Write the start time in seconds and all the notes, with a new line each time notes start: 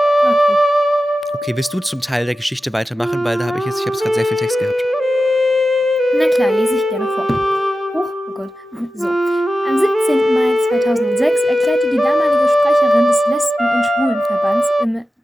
Already playing: D5
2.93 F4
3.47 G4
4.00 A4
4.50 B4
4.93 D5
5.00 C5
5.99 B4
6.49 A4
6.92 A4
6.98 G4
8.98 F4
9.47 G4
9.95 A4
10.71 B4
10.95 B4
11.98 D5
13.58 F5
14.06 E5
14.14 D5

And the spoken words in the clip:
Okay. Okay, willst du zum Teil der Geschichte weitermachen, weil da habe ich jetzt, ich habe gerade sehr viel Text gehabt. Na klar, lese ich gerne vor. Huch, oh Gott. So. Am 17. Mai 2006 erklärte die damalige Sprecherin des Lesben- und Schwulenverbands im